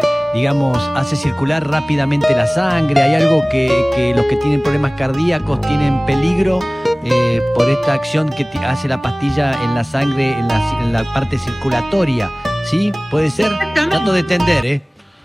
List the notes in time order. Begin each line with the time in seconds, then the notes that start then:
Already playing: A#1
0.01 D4 D5
0.50 A#4
0.74 F2 D4
1.23 F2 A#4
1.48 D#2
1.72 D#4
2.21 A#4 D#5
2.69 A#1 G4
2.96 F5
3.19 D#5
3.43 C#2
3.68 F4 C#5
3.92 C#4
4.17 G#4
4.41 G#4
4.64 G#1 C#4
5.14 G1 G#4
5.40 G#1
5.63 C4
6.12 G#4
6.61 D#2 D#4
6.85 A#4
7.10 C5
7.34 A#1
7.59 F4 D5
7.83 D4
8.31 G4
8.55 F2 D4
9.04 F2 G4
9.28 D#2
9.53 D4
10.01 G4
10.49 G#1 D#4
10.98 G#4
11.23 F1
11.47 G#4
11.71 D#4
12.20 G#4
12.45 A#1 D5
12.94 G#4
13.18 D#2
13.42 D#4
13.91 G4
14.39 G#1 D#4